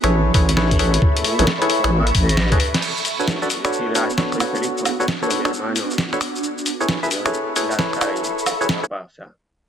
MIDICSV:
0, 0, Header, 1, 5, 480
1, 0, Start_track
1, 0, Tempo, 451128
1, 1085, Time_signature, 4, 2, 24, 8
1, 9441, End_track
2, 0, Start_track
2, 0, Title_t, "Ambient pad"
2, 0, Program_c, 0, 92
2, 0, Note_on_c, 0, 59, 83
2, 0, Note_on_c, 0, 66, 79
2, 0, Note_on_c, 0, 69, 78
2, 0, Note_on_c, 0, 76, 87
2, 0, Note_on_c, 0, 83, 84
2, 0, Note_on_c, 0, 85, 80
2, 267, Note_off_c, 0, 66, 0
2, 571, Note_off_c, 0, 59, 0
2, 3008, Note_on_c, 0, 59, 67
2, 3348, Note_on_c, 0, 66, 87
2, 3644, Note_on_c, 0, 62, 74
2, 3705, Note_off_c, 0, 76, 0
2, 4267, Note_off_c, 0, 83, 0
2, 4445, Note_off_c, 0, 69, 0
2, 4446, Note_off_c, 0, 85, 0
2, 6606, Note_off_c, 0, 62, 0
2, 6607, Note_on_c, 0, 69, 79
2, 6744, Note_on_c, 0, 76, 89
2, 7003, Note_on_c, 0, 83, 71
2, 7280, Note_off_c, 0, 59, 0
2, 7291, Note_off_c, 0, 66, 0
2, 7600, Note_on_c, 0, 85, 68
2, 9441, Note_off_c, 0, 69, 0
2, 9441, Note_off_c, 0, 76, 0
2, 9441, Note_off_c, 0, 83, 0
2, 9441, Note_off_c, 0, 85, 0
2, 9441, End_track
3, 0, Start_track
3, 0, Title_t, "Synth stab"
3, 0, Program_c, 1, 62
3, 40, Note_on_c, 1, 64, 92
3, 40, Note_on_c, 1, 68, 81
3, 40, Note_on_c, 1, 69, 83
3, 40, Note_on_c, 1, 71, 84
3, 40, Note_on_c, 1, 73, 102
3, 344, Note_off_c, 1, 64, 0
3, 344, Note_off_c, 1, 68, 0
3, 344, Note_off_c, 1, 69, 0
3, 344, Note_off_c, 1, 71, 0
3, 344, Note_off_c, 1, 73, 0
3, 364, Note_on_c, 1, 68, 72
3, 364, Note_on_c, 1, 73, 90
3, 365, Note_on_c, 1, 64, 79
3, 365, Note_on_c, 1, 69, 70
3, 365, Note_on_c, 1, 71, 75
3, 548, Note_off_c, 1, 64, 0
3, 548, Note_off_c, 1, 68, 0
3, 548, Note_off_c, 1, 69, 0
3, 548, Note_off_c, 1, 71, 0
3, 548, Note_off_c, 1, 73, 0
3, 604, Note_on_c, 1, 64, 94
3, 604, Note_on_c, 1, 68, 88
3, 604, Note_on_c, 1, 69, 88
3, 604, Note_on_c, 1, 71, 89
3, 605, Note_on_c, 1, 73, 110
3, 824, Note_off_c, 1, 64, 0
3, 824, Note_off_c, 1, 68, 0
3, 824, Note_off_c, 1, 69, 0
3, 824, Note_off_c, 1, 71, 0
3, 824, Note_off_c, 1, 73, 0
3, 843, Note_on_c, 1, 64, 76
3, 843, Note_on_c, 1, 68, 72
3, 843, Note_on_c, 1, 69, 72
3, 843, Note_on_c, 1, 71, 72
3, 843, Note_on_c, 1, 73, 89
3, 1442, Note_off_c, 1, 64, 0
3, 1442, Note_off_c, 1, 68, 0
3, 1442, Note_off_c, 1, 69, 0
3, 1442, Note_off_c, 1, 71, 0
3, 1442, Note_off_c, 1, 73, 0
3, 1477, Note_on_c, 1, 64, 83
3, 1477, Note_on_c, 1, 69, 73
3, 1477, Note_on_c, 1, 73, 89
3, 1478, Note_on_c, 1, 68, 75
3, 1478, Note_on_c, 1, 71, 74
3, 1549, Note_off_c, 1, 64, 0
3, 1549, Note_off_c, 1, 68, 0
3, 1549, Note_off_c, 1, 69, 0
3, 1549, Note_off_c, 1, 73, 0
3, 1550, Note_off_c, 1, 71, 0
3, 1719, Note_on_c, 1, 64, 89
3, 1719, Note_on_c, 1, 68, 79
3, 1719, Note_on_c, 1, 69, 80
3, 1719, Note_on_c, 1, 71, 83
3, 1719, Note_on_c, 1, 73, 99
3, 1922, Note_off_c, 1, 64, 0
3, 1922, Note_off_c, 1, 68, 0
3, 1922, Note_off_c, 1, 69, 0
3, 1922, Note_off_c, 1, 71, 0
3, 1922, Note_off_c, 1, 73, 0
3, 1957, Note_on_c, 1, 68, 93
3, 1957, Note_on_c, 1, 71, 94
3, 1958, Note_on_c, 1, 64, 101
3, 1958, Note_on_c, 1, 69, 88
3, 1958, Note_on_c, 1, 73, 108
3, 2029, Note_off_c, 1, 68, 0
3, 2029, Note_off_c, 1, 71, 0
3, 2030, Note_off_c, 1, 64, 0
3, 2030, Note_off_c, 1, 69, 0
3, 2030, Note_off_c, 1, 73, 0
3, 2679, Note_on_c, 1, 69, 87
3, 2680, Note_on_c, 1, 64, 92
3, 2680, Note_on_c, 1, 68, 86
3, 2680, Note_on_c, 1, 71, 89
3, 2680, Note_on_c, 1, 73, 105
3, 2750, Note_off_c, 1, 69, 0
3, 2750, Note_off_c, 1, 71, 0
3, 2751, Note_off_c, 1, 64, 0
3, 2751, Note_off_c, 1, 68, 0
3, 2751, Note_off_c, 1, 73, 0
3, 3399, Note_on_c, 1, 69, 69
3, 3399, Note_on_c, 1, 73, 82
3, 3400, Note_on_c, 1, 62, 75
3, 3400, Note_on_c, 1, 66, 70
3, 3400, Note_on_c, 1, 71, 68
3, 3602, Note_off_c, 1, 62, 0
3, 3602, Note_off_c, 1, 66, 0
3, 3602, Note_off_c, 1, 69, 0
3, 3602, Note_off_c, 1, 73, 0
3, 3603, Note_off_c, 1, 71, 0
3, 3639, Note_on_c, 1, 62, 89
3, 3639, Note_on_c, 1, 66, 83
3, 3639, Note_on_c, 1, 69, 78
3, 3639, Note_on_c, 1, 71, 81
3, 3639, Note_on_c, 1, 74, 98
3, 3710, Note_off_c, 1, 62, 0
3, 3710, Note_off_c, 1, 66, 0
3, 3710, Note_off_c, 1, 69, 0
3, 3710, Note_off_c, 1, 71, 0
3, 3710, Note_off_c, 1, 74, 0
3, 3878, Note_on_c, 1, 66, 80
3, 3878, Note_on_c, 1, 69, 79
3, 3878, Note_on_c, 1, 71, 81
3, 3878, Note_on_c, 1, 73, 94
3, 3879, Note_on_c, 1, 62, 85
3, 4184, Note_off_c, 1, 62, 0
3, 4184, Note_off_c, 1, 66, 0
3, 4184, Note_off_c, 1, 69, 0
3, 4184, Note_off_c, 1, 71, 0
3, 4184, Note_off_c, 1, 73, 0
3, 4204, Note_on_c, 1, 66, 69
3, 4204, Note_on_c, 1, 71, 67
3, 4204, Note_on_c, 1, 73, 87
3, 4205, Note_on_c, 1, 62, 77
3, 4205, Note_on_c, 1, 69, 68
3, 4387, Note_off_c, 1, 66, 0
3, 4387, Note_off_c, 1, 73, 0
3, 4388, Note_off_c, 1, 62, 0
3, 4388, Note_off_c, 1, 69, 0
3, 4388, Note_off_c, 1, 71, 0
3, 4443, Note_on_c, 1, 62, 94
3, 4443, Note_on_c, 1, 66, 85
3, 4443, Note_on_c, 1, 69, 88
3, 4443, Note_on_c, 1, 71, 86
3, 4443, Note_on_c, 1, 73, 99
3, 4663, Note_off_c, 1, 62, 0
3, 4663, Note_off_c, 1, 69, 0
3, 4664, Note_off_c, 1, 66, 0
3, 4664, Note_off_c, 1, 71, 0
3, 4664, Note_off_c, 1, 73, 0
3, 4684, Note_on_c, 1, 66, 69
3, 4684, Note_on_c, 1, 69, 68
3, 4684, Note_on_c, 1, 71, 67
3, 4684, Note_on_c, 1, 73, 82
3, 4685, Note_on_c, 1, 62, 75
3, 5282, Note_off_c, 1, 66, 0
3, 5282, Note_off_c, 1, 69, 0
3, 5282, Note_off_c, 1, 71, 0
3, 5282, Note_off_c, 1, 73, 0
3, 5283, Note_off_c, 1, 62, 0
3, 5318, Note_on_c, 1, 66, 73
3, 5319, Note_on_c, 1, 62, 79
3, 5319, Note_on_c, 1, 69, 74
3, 5319, Note_on_c, 1, 71, 74
3, 5319, Note_on_c, 1, 73, 84
3, 5390, Note_off_c, 1, 62, 0
3, 5390, Note_off_c, 1, 66, 0
3, 5390, Note_off_c, 1, 69, 0
3, 5390, Note_off_c, 1, 71, 0
3, 5390, Note_off_c, 1, 73, 0
3, 5558, Note_on_c, 1, 71, 76
3, 5559, Note_on_c, 1, 62, 85
3, 5559, Note_on_c, 1, 66, 76
3, 5559, Note_on_c, 1, 69, 77
3, 5559, Note_on_c, 1, 73, 93
3, 5762, Note_off_c, 1, 62, 0
3, 5762, Note_off_c, 1, 66, 0
3, 5762, Note_off_c, 1, 69, 0
3, 5762, Note_off_c, 1, 71, 0
3, 5762, Note_off_c, 1, 73, 0
3, 5798, Note_on_c, 1, 66, 87
3, 5799, Note_on_c, 1, 62, 96
3, 5799, Note_on_c, 1, 69, 87
3, 5799, Note_on_c, 1, 71, 87
3, 5799, Note_on_c, 1, 73, 107
3, 5870, Note_off_c, 1, 62, 0
3, 5870, Note_off_c, 1, 66, 0
3, 5870, Note_off_c, 1, 69, 0
3, 5870, Note_off_c, 1, 71, 0
3, 5870, Note_off_c, 1, 73, 0
3, 6519, Note_on_c, 1, 62, 90
3, 6519, Note_on_c, 1, 66, 82
3, 6519, Note_on_c, 1, 69, 84
3, 6519, Note_on_c, 1, 71, 83
3, 6519, Note_on_c, 1, 73, 101
3, 6590, Note_off_c, 1, 62, 0
3, 6590, Note_off_c, 1, 66, 0
3, 6590, Note_off_c, 1, 69, 0
3, 6590, Note_off_c, 1, 71, 0
3, 6590, Note_off_c, 1, 73, 0
3, 7239, Note_on_c, 1, 73, 81
3, 7240, Note_on_c, 1, 64, 75
3, 7240, Note_on_c, 1, 68, 69
3, 7240, Note_on_c, 1, 69, 69
3, 7240, Note_on_c, 1, 71, 67
3, 7442, Note_off_c, 1, 64, 0
3, 7442, Note_off_c, 1, 73, 0
3, 7443, Note_off_c, 1, 68, 0
3, 7443, Note_off_c, 1, 69, 0
3, 7443, Note_off_c, 1, 71, 0
3, 7478, Note_on_c, 1, 68, 79
3, 7479, Note_on_c, 1, 64, 85
3, 7479, Note_on_c, 1, 69, 83
3, 7479, Note_on_c, 1, 71, 80
3, 7479, Note_on_c, 1, 76, 97
3, 7550, Note_off_c, 1, 64, 0
3, 7550, Note_off_c, 1, 68, 0
3, 7550, Note_off_c, 1, 69, 0
3, 7550, Note_off_c, 1, 71, 0
3, 7550, Note_off_c, 1, 76, 0
3, 7718, Note_on_c, 1, 68, 78
3, 7718, Note_on_c, 1, 69, 80
3, 7718, Note_on_c, 1, 73, 94
3, 7719, Note_on_c, 1, 64, 87
3, 7719, Note_on_c, 1, 71, 80
3, 8024, Note_off_c, 1, 64, 0
3, 8024, Note_off_c, 1, 68, 0
3, 8024, Note_off_c, 1, 69, 0
3, 8024, Note_off_c, 1, 71, 0
3, 8024, Note_off_c, 1, 73, 0
3, 8045, Note_on_c, 1, 64, 77
3, 8045, Note_on_c, 1, 68, 69
3, 8045, Note_on_c, 1, 69, 72
3, 8045, Note_on_c, 1, 71, 72
3, 8045, Note_on_c, 1, 73, 82
3, 8228, Note_off_c, 1, 64, 0
3, 8228, Note_off_c, 1, 68, 0
3, 8228, Note_off_c, 1, 69, 0
3, 8228, Note_off_c, 1, 71, 0
3, 8228, Note_off_c, 1, 73, 0
3, 8284, Note_on_c, 1, 69, 84
3, 8284, Note_on_c, 1, 71, 86
3, 8285, Note_on_c, 1, 64, 95
3, 8285, Note_on_c, 1, 68, 82
3, 8285, Note_on_c, 1, 73, 103
3, 8504, Note_off_c, 1, 64, 0
3, 8504, Note_off_c, 1, 68, 0
3, 8504, Note_off_c, 1, 69, 0
3, 8504, Note_off_c, 1, 71, 0
3, 8505, Note_off_c, 1, 73, 0
3, 8525, Note_on_c, 1, 64, 77
3, 8525, Note_on_c, 1, 68, 69
3, 8525, Note_on_c, 1, 69, 66
3, 8525, Note_on_c, 1, 71, 70
3, 8525, Note_on_c, 1, 73, 84
3, 9123, Note_off_c, 1, 64, 0
3, 9123, Note_off_c, 1, 68, 0
3, 9123, Note_off_c, 1, 69, 0
3, 9123, Note_off_c, 1, 71, 0
3, 9123, Note_off_c, 1, 73, 0
3, 9158, Note_on_c, 1, 64, 79
3, 9158, Note_on_c, 1, 68, 73
3, 9158, Note_on_c, 1, 71, 72
3, 9158, Note_on_c, 1, 73, 87
3, 9159, Note_on_c, 1, 69, 73
3, 9230, Note_off_c, 1, 64, 0
3, 9230, Note_off_c, 1, 68, 0
3, 9230, Note_off_c, 1, 69, 0
3, 9230, Note_off_c, 1, 71, 0
3, 9230, Note_off_c, 1, 73, 0
3, 9398, Note_on_c, 1, 64, 81
3, 9398, Note_on_c, 1, 69, 78
3, 9398, Note_on_c, 1, 71, 78
3, 9398, Note_on_c, 1, 73, 92
3, 9399, Note_on_c, 1, 68, 76
3, 9441, Note_off_c, 1, 64, 0
3, 9441, Note_off_c, 1, 68, 0
3, 9441, Note_off_c, 1, 69, 0
3, 9441, Note_off_c, 1, 71, 0
3, 9441, Note_off_c, 1, 73, 0
3, 9441, End_track
4, 0, Start_track
4, 0, Title_t, "Wobble bass"
4, 0, Program_c, 2, 39
4, 40, Note_on_c, 2, 33, 96
4, 331, Note_off_c, 2, 33, 0
4, 364, Note_on_c, 2, 33, 80
4, 1050, Note_off_c, 2, 33, 0
4, 1480, Note_on_c, 2, 33, 90
4, 1544, Note_off_c, 2, 33, 0
4, 1961, Note_on_c, 2, 33, 92
4, 2251, Note_off_c, 2, 33, 0
4, 2285, Note_on_c, 2, 33, 96
4, 2679, Note_on_c, 2, 37, 90
4, 2695, Note_off_c, 2, 33, 0
4, 2743, Note_off_c, 2, 37, 0
4, 9441, End_track
5, 0, Start_track
5, 0, Title_t, "Drums"
5, 39, Note_on_c, 9, 26, 64
5, 39, Note_on_c, 9, 42, 71
5, 145, Note_off_c, 9, 26, 0
5, 145, Note_off_c, 9, 42, 0
5, 364, Note_on_c, 9, 36, 96
5, 365, Note_on_c, 9, 46, 113
5, 471, Note_off_c, 9, 36, 0
5, 471, Note_off_c, 9, 46, 0
5, 520, Note_on_c, 9, 42, 69
5, 605, Note_on_c, 9, 38, 110
5, 626, Note_off_c, 9, 42, 0
5, 711, Note_off_c, 9, 38, 0
5, 759, Note_on_c, 9, 36, 59
5, 759, Note_on_c, 9, 42, 54
5, 844, Note_on_c, 9, 46, 109
5, 865, Note_off_c, 9, 42, 0
5, 866, Note_off_c, 9, 36, 0
5, 950, Note_off_c, 9, 46, 0
5, 999, Note_on_c, 9, 42, 68
5, 1084, Note_on_c, 9, 36, 110
5, 1105, Note_off_c, 9, 42, 0
5, 1191, Note_off_c, 9, 36, 0
5, 1240, Note_on_c, 9, 42, 54
5, 1324, Note_on_c, 9, 46, 108
5, 1346, Note_off_c, 9, 42, 0
5, 1431, Note_off_c, 9, 46, 0
5, 1481, Note_on_c, 9, 42, 67
5, 1564, Note_on_c, 9, 38, 113
5, 1587, Note_off_c, 9, 42, 0
5, 1671, Note_off_c, 9, 38, 0
5, 1720, Note_on_c, 9, 42, 39
5, 1805, Note_on_c, 9, 46, 109
5, 1826, Note_off_c, 9, 42, 0
5, 1911, Note_off_c, 9, 46, 0
5, 1960, Note_on_c, 9, 26, 71
5, 1960, Note_on_c, 9, 42, 71
5, 2066, Note_off_c, 9, 26, 0
5, 2066, Note_off_c, 9, 42, 0
5, 2200, Note_on_c, 9, 42, 38
5, 2284, Note_on_c, 9, 46, 121
5, 2285, Note_on_c, 9, 36, 58
5, 2307, Note_off_c, 9, 42, 0
5, 2390, Note_off_c, 9, 46, 0
5, 2391, Note_off_c, 9, 36, 0
5, 2440, Note_on_c, 9, 42, 66
5, 2524, Note_on_c, 9, 38, 110
5, 2546, Note_off_c, 9, 42, 0
5, 2631, Note_off_c, 9, 38, 0
5, 2679, Note_on_c, 9, 36, 99
5, 2680, Note_on_c, 9, 42, 53
5, 2764, Note_on_c, 9, 46, 112
5, 2786, Note_off_c, 9, 36, 0
5, 2786, Note_off_c, 9, 42, 0
5, 2871, Note_off_c, 9, 46, 0
5, 2920, Note_on_c, 9, 38, 79
5, 2920, Note_on_c, 9, 42, 69
5, 3004, Note_on_c, 9, 49, 76
5, 3004, Note_on_c, 9, 69, 37
5, 3026, Note_off_c, 9, 38, 0
5, 3026, Note_off_c, 9, 42, 0
5, 3111, Note_off_c, 9, 49, 0
5, 3111, Note_off_c, 9, 69, 0
5, 3160, Note_on_c, 9, 69, 26
5, 3244, Note_off_c, 9, 69, 0
5, 3244, Note_on_c, 9, 46, 95
5, 3244, Note_on_c, 9, 69, 64
5, 3351, Note_off_c, 9, 46, 0
5, 3351, Note_off_c, 9, 69, 0
5, 3399, Note_on_c, 9, 69, 27
5, 3485, Note_off_c, 9, 69, 0
5, 3485, Note_on_c, 9, 38, 111
5, 3485, Note_on_c, 9, 69, 38
5, 3592, Note_off_c, 9, 38, 0
5, 3592, Note_off_c, 9, 69, 0
5, 3641, Note_on_c, 9, 69, 27
5, 3725, Note_off_c, 9, 69, 0
5, 3725, Note_on_c, 9, 46, 104
5, 3725, Note_on_c, 9, 69, 66
5, 3831, Note_off_c, 9, 46, 0
5, 3831, Note_off_c, 9, 69, 0
5, 3880, Note_on_c, 9, 26, 67
5, 3880, Note_on_c, 9, 69, 28
5, 3966, Note_off_c, 9, 69, 0
5, 3966, Note_on_c, 9, 69, 36
5, 3986, Note_off_c, 9, 26, 0
5, 4072, Note_off_c, 9, 69, 0
5, 4206, Note_on_c, 9, 46, 109
5, 4206, Note_on_c, 9, 69, 70
5, 4312, Note_off_c, 9, 46, 0
5, 4312, Note_off_c, 9, 69, 0
5, 4360, Note_on_c, 9, 69, 29
5, 4445, Note_off_c, 9, 69, 0
5, 4445, Note_on_c, 9, 38, 112
5, 4445, Note_on_c, 9, 69, 38
5, 4551, Note_off_c, 9, 38, 0
5, 4551, Note_off_c, 9, 69, 0
5, 4600, Note_on_c, 9, 26, 31
5, 4600, Note_on_c, 9, 69, 27
5, 4685, Note_off_c, 9, 26, 0
5, 4685, Note_off_c, 9, 69, 0
5, 4685, Note_on_c, 9, 26, 50
5, 4685, Note_on_c, 9, 46, 101
5, 4685, Note_on_c, 9, 69, 65
5, 4685, Note_on_c, 9, 76, 71
5, 4791, Note_off_c, 9, 26, 0
5, 4791, Note_off_c, 9, 46, 0
5, 4791, Note_off_c, 9, 69, 0
5, 4791, Note_off_c, 9, 76, 0
5, 4840, Note_on_c, 9, 69, 27
5, 4925, Note_off_c, 9, 69, 0
5, 4925, Note_on_c, 9, 69, 39
5, 5031, Note_off_c, 9, 69, 0
5, 5080, Note_on_c, 9, 69, 26
5, 5165, Note_off_c, 9, 69, 0
5, 5165, Note_on_c, 9, 46, 97
5, 5165, Note_on_c, 9, 69, 64
5, 5165, Note_on_c, 9, 76, 53
5, 5272, Note_off_c, 9, 46, 0
5, 5272, Note_off_c, 9, 69, 0
5, 5272, Note_off_c, 9, 76, 0
5, 5321, Note_on_c, 9, 69, 26
5, 5406, Note_off_c, 9, 69, 0
5, 5406, Note_on_c, 9, 38, 117
5, 5406, Note_on_c, 9, 69, 38
5, 5512, Note_off_c, 9, 38, 0
5, 5512, Note_off_c, 9, 69, 0
5, 5560, Note_on_c, 9, 69, 26
5, 5645, Note_off_c, 9, 69, 0
5, 5645, Note_on_c, 9, 46, 99
5, 5645, Note_on_c, 9, 69, 65
5, 5752, Note_off_c, 9, 46, 0
5, 5752, Note_off_c, 9, 69, 0
5, 5800, Note_on_c, 9, 26, 67
5, 5800, Note_on_c, 9, 69, 29
5, 5886, Note_off_c, 9, 69, 0
5, 5886, Note_on_c, 9, 69, 37
5, 5906, Note_off_c, 9, 26, 0
5, 5992, Note_off_c, 9, 69, 0
5, 6126, Note_on_c, 9, 46, 105
5, 6126, Note_on_c, 9, 69, 69
5, 6233, Note_off_c, 9, 46, 0
5, 6233, Note_off_c, 9, 69, 0
5, 6281, Note_on_c, 9, 69, 28
5, 6365, Note_off_c, 9, 69, 0
5, 6365, Note_on_c, 9, 38, 112
5, 6365, Note_on_c, 9, 69, 38
5, 6471, Note_off_c, 9, 38, 0
5, 6471, Note_off_c, 9, 69, 0
5, 6520, Note_on_c, 9, 26, 31
5, 6520, Note_on_c, 9, 69, 26
5, 6606, Note_off_c, 9, 26, 0
5, 6606, Note_off_c, 9, 69, 0
5, 6606, Note_on_c, 9, 26, 51
5, 6606, Note_on_c, 9, 46, 101
5, 6606, Note_on_c, 9, 69, 68
5, 6713, Note_off_c, 9, 26, 0
5, 6713, Note_off_c, 9, 46, 0
5, 6713, Note_off_c, 9, 69, 0
5, 6760, Note_on_c, 9, 69, 28
5, 6845, Note_off_c, 9, 69, 0
5, 6845, Note_on_c, 9, 69, 39
5, 6952, Note_off_c, 9, 69, 0
5, 7001, Note_on_c, 9, 69, 27
5, 7086, Note_off_c, 9, 69, 0
5, 7086, Note_on_c, 9, 46, 93
5, 7086, Note_on_c, 9, 69, 66
5, 7193, Note_off_c, 9, 46, 0
5, 7193, Note_off_c, 9, 69, 0
5, 7241, Note_on_c, 9, 69, 29
5, 7326, Note_off_c, 9, 69, 0
5, 7326, Note_on_c, 9, 38, 115
5, 7326, Note_on_c, 9, 69, 39
5, 7432, Note_off_c, 9, 38, 0
5, 7432, Note_off_c, 9, 69, 0
5, 7481, Note_on_c, 9, 69, 26
5, 7565, Note_off_c, 9, 69, 0
5, 7565, Note_on_c, 9, 46, 99
5, 7565, Note_on_c, 9, 69, 67
5, 7672, Note_off_c, 9, 46, 0
5, 7672, Note_off_c, 9, 69, 0
5, 7721, Note_on_c, 9, 26, 66
5, 7721, Note_on_c, 9, 69, 29
5, 7806, Note_off_c, 9, 69, 0
5, 7806, Note_on_c, 9, 69, 37
5, 7827, Note_off_c, 9, 26, 0
5, 7912, Note_off_c, 9, 69, 0
5, 8045, Note_on_c, 9, 46, 102
5, 8045, Note_on_c, 9, 69, 73
5, 8152, Note_off_c, 9, 46, 0
5, 8152, Note_off_c, 9, 69, 0
5, 8201, Note_on_c, 9, 69, 28
5, 8285, Note_off_c, 9, 69, 0
5, 8285, Note_on_c, 9, 38, 116
5, 8285, Note_on_c, 9, 69, 40
5, 8392, Note_off_c, 9, 38, 0
5, 8392, Note_off_c, 9, 69, 0
5, 8440, Note_on_c, 9, 26, 30
5, 8440, Note_on_c, 9, 69, 28
5, 8525, Note_off_c, 9, 26, 0
5, 8525, Note_off_c, 9, 69, 0
5, 8525, Note_on_c, 9, 26, 51
5, 8525, Note_on_c, 9, 46, 97
5, 8525, Note_on_c, 9, 69, 68
5, 8525, Note_on_c, 9, 76, 74
5, 8632, Note_off_c, 9, 26, 0
5, 8632, Note_off_c, 9, 46, 0
5, 8632, Note_off_c, 9, 69, 0
5, 8632, Note_off_c, 9, 76, 0
5, 8681, Note_on_c, 9, 69, 28
5, 8765, Note_off_c, 9, 69, 0
5, 8765, Note_on_c, 9, 69, 39
5, 8872, Note_off_c, 9, 69, 0
5, 8920, Note_on_c, 9, 69, 28
5, 9006, Note_off_c, 9, 69, 0
5, 9006, Note_on_c, 9, 46, 90
5, 9006, Note_on_c, 9, 69, 67
5, 9006, Note_on_c, 9, 76, 58
5, 9112, Note_off_c, 9, 46, 0
5, 9112, Note_off_c, 9, 69, 0
5, 9112, Note_off_c, 9, 76, 0
5, 9161, Note_on_c, 9, 69, 28
5, 9247, Note_off_c, 9, 69, 0
5, 9247, Note_on_c, 9, 38, 110
5, 9247, Note_on_c, 9, 69, 39
5, 9353, Note_off_c, 9, 38, 0
5, 9353, Note_off_c, 9, 69, 0
5, 9402, Note_on_c, 9, 69, 28
5, 9441, Note_off_c, 9, 69, 0
5, 9441, End_track
0, 0, End_of_file